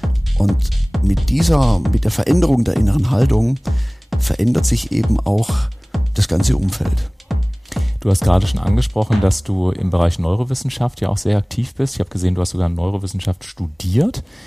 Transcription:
<<
  \new Staff \with { instrumentName = "Sub bass" } { \clef bass \time 4/4 \key c \major \tempo 4 = 132 r16 e,,16 e,,16 r8 e,,16 e,,16 r8 e,,16 e,,16 r8 e,,16 e,,16 r16 | r1 | r1 | r1 |
r1 | r1 | r1 | }
  \new DrumStaff \with { instrumentName = "Drums" } \drummode { \time 4/4 <hh bd>16 hh16 hho16 hh16 <hh bd>16 hh16 hho16 hh16 <hh bd>16 hh16 <hho bd>32 hh32 hh16 <hh bd>16 hh16 hho16 hh16 | <hh bd>16 hh16 hh16 hh16 <hh bd>16 hh8 hh16 <hh bd>16 hh16 hh32 hh32 hh16 <hh bd>16 hh8 hh16 | <hh bd>16 hh16 hh16 hh16 <hh bd>16 hh16 hh16 hh16 <hh bd>16 hh16 hh32 hh32 hh16 <hh bd>16 hh16 hh16 hh16 | <hh bd>16 hh16 hh16 hh16 <hh bd>16 hh8 hh16 <hh bd>16 hh16 hh32 hh32 hh16 <hh bd>16 hh8 hh16 |
<hh bd>16 hh16 hh16 hh16 <hh bd>16 hh8 hh16 <hh bd>16 hh16 <hh bd>32 hh32 hh16 <hh bd>16 hh16 hh16 hh16 | <sn tomfh>4 r4 r4 r4 | r4 r4 r4 r4 | }
>>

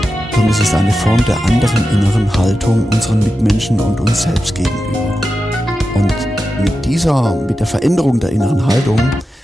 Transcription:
<<
  \new Staff \with { instrumentName = "Clean electric guitar" } { \time 4/4 \key ees \dorian \tempo 4 = 104 ges'8 f'16 f'16 ges'8 ges'16 f'16 f'8 ges'16 aes'16 ges'8. r16 | r1 | c''4 aes'8 ges'16 f'8. ees'4 r8 | r2. r8 f'8 | }
  \new Staff \with { instrumentName = "FM electric piano" } { \time 4/4 \key ees \dorian <ees' ges' bes' f''>8 <ees' ges' bes' f''>4. r8 <ees' ges' bes' f''>4 r8 | <des' f' bes' f''>8 <des' f' bes' f''>4. r8 <des' f' bes' ees''>4 r8 | <c' ees' aes' ees''>8 <c' ees' aes' ges''>4. r8 <ces' c' ees' aes' ees''>4 <des' f' aes' fes'' f''>8~ | <des' f' aes' fes'' f''>8 <des' f' aes' f''>4. r8 <des' f' aes' f''>4 r8 | }
  \new Staff \with { instrumentName = "FM electric piano" } { \clef bass \time 4/4 \key ees \dorian ees4. r2 r8 | bes,4. r2 r8 | aes,4. r2 des8~ | des4 r2. | }
  \new Staff \with { instrumentName = "Picked electric bass" } { \clef bass \time 4/4 \key ees \dorian ees,8 r16 ees,16 ees,8 f,8 ees,8 ees,8 ees,8 aes,,8 | bes,,8 r16 bes,,16 bes,,8 c,8 bes,,8 bes,,8 bes,,8 ges,,8 | aes,,8 r16 aes,,16 aes,,8 bes,,8 aes,,8 aes,,8 aes,,8 des,8 | r1 | }
  \new DrumStaff \with { instrumentName = "Drums" } \drummode { \time 4/4 <hh bd>8 hh8 <hh ss>8 hh8 <hh bd>8 <hh bd>8 <hh ss>8 hh8 | <hh bd>8 hh8 <hh ss>8 hh8 <hh bd>8 hh8 <hh ss>8 <hh bd>8 | <hh bd>8 hh8 <hh ss>8 hh8 <hh bd>8 <hh bd>8 <hh ss>8 <hh bd>8 | r4 r4 r4 sn8 toml16 tomfh16 | }
>>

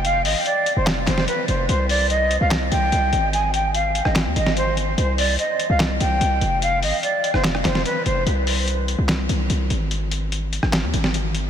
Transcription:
<<
  \new Staff \with { instrumentName = "Flute" } { \time 4/4 \key aes \lydian \tempo 4 = 146 f''8 ees''8 d''8. c''16 r8 c''8 b'8 c''8 | c''8 d''8 ees''8. f''16 r8 g''4. | aes''8 g''8 f''8. ees''16 r8 ees''8 c''8 r8 | c''8 d''8 ees''8. f''16 r8 g''4. |
f''8 ees''8 d''8. c''16 r8 c''8 b'8 c''8 | r1 | r1 | }
  \new Staff \with { instrumentName = "808-style bass" } { \clef bass \time 4/4 \key aes \lydian f,,8 aes,,16 r4 f,,8. f,,8 r8 f,,8 | c,4.~ c,16 c,8. c,8 c,8 aes,,8~ | aes,,4.~ aes,,16 aes,,8 ees,16 aes,,4. | c,4 r8. c,8. c,8 c,8 f,,8~ |
f,,8 aes,,16 r4 f,,8. f,,8 r8 f,,8 | c,4.~ c,16 c,8. c,8 c,8 aes,,8~ | aes,,4.~ aes,,16 aes,,8 ees,16 aes,,4. | }
  \new DrumStaff \with { instrumentName = "Drums" } \drummode { \time 4/4 hh8 hho8 hh8 hh8 <hc hh sn>8 <hc hh sn>16 sn16 hh8 hh8 | hh8 hho8 hh8 hh8 <hc hh sn>8 hh8 hh8 hh8 | hh8 hh8 hh8 hh16 ss16 <hc hh sn>8 hh16 sn16 hh8 hh8 | hh8 hho8 hh8 hh8 <hc hh sn>8 hh8 hh8 hh8 |
hh8 hho8 hh8 hh16 ss16 <hc hh sn>16 ss16 <hc hh sn>16 sn16 hh8 hh8 | hh8 hho8 hh8 hh8 <hc hh sn>8 hh8 hh8 hh8 | hh8 hh8 hh8 hh16 ss16 <hc hh sn>8 hh16 sn16 hh8 hh8 | }
>>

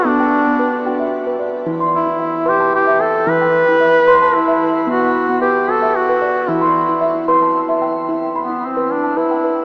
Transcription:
<<
  \new Staff \with { instrumentName = "Steel tongue drum" } { \time 3/4 \key e \minor \tempo 4 = 112 << { d''16 g''8. b'8 g''16 e''8. d''8~ | d''16 c'''8. e''8 c'''16 a''8. g''8~ | g''16 g''8. e''8 c'''16 a''8. r8 | r16 fis''8. b'8 g''16 e''8. d''8~ |
d''16 c'''8. e''8 c'''16 a''8. g''8~ | g''16 r16 b''8. r8 a''8 g''8. | } \\ { r8. b8 r16 fis'8 r16 b'8 r16 | e'8 r16 e'8 r16 b'8 r16 e''8 r16 | e'8 r16 e'8 r16 b'8 r16 e''8 r16 | b8 r16 b8 r16 fis'8 r16 b'8 r16 |
e'8 r16 e'8 r16 b'8 r16 e''8 r16 | e'8 r16 e'8 b'8 r16 b'8 b'8 | } >> }
  \new Staff \with { instrumentName = "Steel tongue drum" } { \clef bass \time 3/4 \key e \minor b2 r4 | e2 r4 | e2 r4 | r2. |
e2 r4 | r2. | }
  \new Staff \with { instrumentName = "Duduk" } { \time 3/4 \key e \minor d'4. r4. | r8 e'4 g'8 g'8 a'8 | b'2 e'4 | fis'4 g'8 a'8 fis'4 |
e'4. r4. | r8 b8 c'8 d'8 e'4 | }
>>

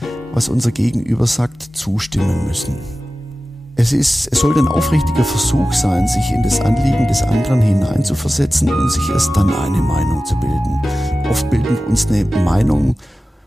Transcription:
<<
  \new Staff \with { instrumentName = "Flute" } { \time 4/4 \key ees \minor \tempo 4 = 111 r1 | r1 | des'''4 bes''4 aes''8 ges''4. | f''4. ees''4. r4 |
ees'''8 ees'''8 des'''8 ces'''8 \tuplet 3/2 { bes''4 aes''8~ } aes''4 | ges''4 aes''4 r2 | }
  \new Staff \with { instrumentName = "Hollow-body jazz guitar" } { \time 4/4 \key ees \minor <ees des' f' ges' bes'>1 | <des ees' ges' aes' ces''>1 | <des' f' ges' bes'>8. <des' f' ges' des''>8. <des' ees' ges' aes'>2~ <des' ees' ges' aes'>8 | <ces' ees' ges' bes'>8. <ces' ees' ges' ces''>8. <ces' ees' ges' aes'>2~ <ces' ees' ges' aes'>8 |
<des' f' ges' bes'>8. <des' f' ges' des''>8. <des' f' ges' aes'>2~ <des' f' ges' aes'>8 | <ees' ges' aes' ces''>8. <ees' ges' aes' des''>8. <ees' ges' aes' bes'>4~ <ees' ges' aes' bes'>16 <ees' ges' aes' ees''>4~ <ees' ges' aes' ees''>16 | }
  \new Staff \with { instrumentName = "Fretless electric bass" } { \clef bass \time 4/4 \key ees \minor r1 | r1 | r8 ees,8. ees,16 r8 bes,,8. r16 bes,,8. aes,,16~ | aes,,8 aes,,8. aes,,16 r8 aes,4 ees,8. ees,16~ |
ees,8 ees,8. ees,16 r8 bes,,8. r16 bes,,8. des,16~ | des,8 des,8. des,16 r8 aes,,8. r16 aes,,8. ees,16 | }
>>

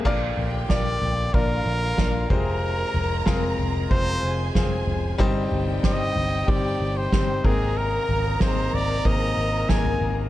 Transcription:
<<
  \new Staff \with { instrumentName = "Violin section" } { \time 4/4 \key bes \mixolydian \tempo 4 = 93 <g' g''>2 <f' f''>4. <bes' bes''>8~ | <bes' bes''>2~ <bes' bes''>8 <aes' aes''>4. | <g' g''>2.~ <g' g''>8 <bes' bes''>8~ | <bes' bes''>1 | }
  \new Staff \with { instrumentName = "Trumpet" } { \time 4/4 \key bes \mixolydian r4 d''4 bes'4. bes'8~ | bes'4. r8 c''4 r4 | r4 ees''4 d''8. c''8. aes'8 | bes'4 c''8 d''8 ees''4 aes''8. r16 | }
  \new Staff \with { instrumentName = "Grand piano" } { \time 4/4 \key bes \mixolydian <bes d' f' bes' d''>8. r16 <bes d' f' bes' d''>8. r16 <bes d' f' bes' d''>8. r16 <bes d' f' bes' f''>8 <aes c' f' g' aes' c''>8~ | <aes c' f' g' aes' c''>8 r8 <aes c' f' aes' bes'>8. r16 <aes c' f' aes' c''>8. r16 <aes c' f' aes' c''>8. r16 | <g c' ees' g' c''>8. r16 <g c' d' ees' g' c''>8. r16 <g c' ees' g' c''>8. r16 <g c' ees' g' c''>8 <bes c' ees' aes' bes'>8~ | <bes c' ees' aes' bes'>8 r8 <bes c' ees' aes' c''>8. r16 <bes c' ees' aes' c''>8. r16 <bes c' ees' aes' bes'>8. r16 | }
  \new Staff \with { instrumentName = "Grand piano" } { \clef bass \time 4/4 \key bes \mixolydian <bes, f>4. r2 c8~ | c4 r2. | g,4. r2 <aes, ees>8~ | <aes, ees>4 r2. | }
  \new Staff \with { instrumentName = "Tonewheel organ" } { \time 4/4 \key bes \mixolydian f'1~ | f'1 | ees'2.~ ees'8 aes'8~ | aes'1 | }
  \new Staff \with { instrumentName = "Tonewheel organ" } { \clef bass \time 4/4 \key bes \mixolydian << { bes2.~ bes8 aes8~ | aes1 | g2.~ g8 bes8~ | bes1 | } \\ { d2.~ d8 c8~ | c1~ | c1~ | c1 | } >> }
  \new Staff \with { instrumentName = "Picked electric bass" } { \clef bass \time 4/4 \key bes \mixolydian bes,,8 bes,,8 bes,,8 bes,,8 bes,,8 bes,,8 bes,,8 f,,8~ | f,,8 f,,8 f,,8 f,,8 f,,8 f,,8 f,,8 f,,8 | g,,8 g,,8 g,,8 g,,8 g,,8 g,,8 g,,8 aes,,8~ | aes,,8 aes,,8 aes,,8 aes,,8 aes,,8 aes,,8 aes,,8 aes,,8 | }
  \new DrumStaff \with { instrumentName = "Drums" } \drummode { \time 4/4 <cymc bd>8 <cymr tomfh>8 <bd sn>8 <cymr tomfh>16 cymr16 <bd cymr>8 cymr8 <bd cymr sn>8 <bd cymr tomfh>8 | cymr8 <cymr tomfh>16 cymr16 <bd sn>8 <cymr tomfh>16 cymr16 <bd cymr>8 cymr8 <bd cymr sn>8 <cymr tomfh>8 | bd8 <cymr tomfh>16 cymr16 <bd sn>8 <cymr tomfh>16 cymr16 <bd cymr>8 cymr8 <bd sn>8 <bd cymr tomfh>8 | cymr8 <cymr tomfh>8 <bd sn>8 <cymr tomfh>8 <bd cymr>8 cymr8 <bd cymr sn>16 tomfh16 <cymr tomfh>8 | }
>>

